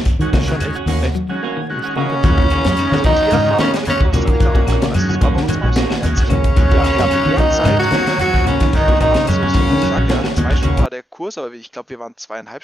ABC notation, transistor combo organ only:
X:1
M:4/4
L:1/16
Q:"Swing 16ths" 1/4=111
K:Ebm
V:1 name="Transistor combo organ"
z [E,A,DG] z [E,A,DG]2 z4 [E,A,DG] a2 [E,A,DGg]2 e2 | [E,A,DG] z3 [E,A,DE] z3 [E,A,DF] z3 [E,A,DG] z3 | [E,A,DG] z3 [E,A,DG] z3 [E,A,DG] z3 [E,A,DG] z3 | [E,A,DG] z3 [E,A,DG] z3 [E,A,DG] z3 [E,A,DG] z3 |
[E,A,DG] z3 [E,A,DG] z3 [E,A,DG] z3 [E,A,DG] z3 |]